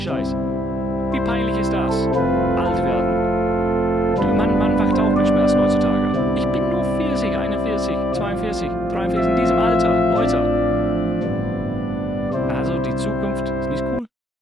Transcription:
0.08 C2 C3 G3 C4 E4
1.13 C5
1.89 A4
2.15 F1 F2 A3 C4 F4 B4
2.66 A4
4.18 G1 G2 G3 B3 D4 B4
4.92 C5
5.16 D5
6.16 C2 C3 G3 C4 E4
8.15 A1 A2 F3 C4 F4
9.16 E5
10.18 A1 A2 F3 C4 D4 D5
11.23 G1 G2 G3 B3 D4
12.33 C2 C3 G3 C4 E4 C5

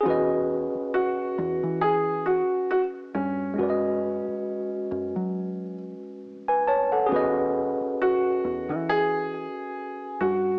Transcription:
0.01 C#4 G#4
0.05 E2 F#4 B4
0.10 D#5
0.75 muted fingered electric bass stroke
0.94 F#4
1.39 E2
1.64 E3
1.81 G#4
2.26 F#4
2.71 F#4
3.15 G2 C#4
3.54 G#3 C#4
3.58 F#2 F#4 B4
3.63 D5
3.70 D#5
4.28 muted fingered electric bass stroke
4.92 F#2
5.16 F#3
6.48 B4 G#5
6.68 C#5 A5
6.92 A4 F#5
7.06 C#4 G#4
7.11 E2 F#4 B4
7.16 D#5
7.81 muted fingered electric bass stroke
8.02 F#4
8.44 E2
8.69 E3
8.89 G#4
10.21 G2 F#4

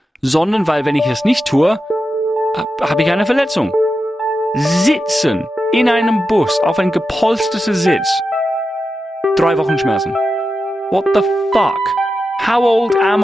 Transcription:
0.53 A5
0.99 D5
1.90 A4
2.36 A5
2.82 D5
3.74 A4
4.19 A5
4.65 D5
5.57 A4
6.02 A5
6.48 D5
7.40 A4
7.86 G5
8.32 E5
9.24 G4
9.69 G5
10.15 E5
11.06 G4
11.52 B5
11.97 G5
12.90 G4

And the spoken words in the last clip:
sondern weil wenn ich das nicht tue, habe ich eine Verletzung. Sitzen in einem Bus auf ein gepolsterter Sitz. Drei Wochen Schmerzen. What the fuck? How old am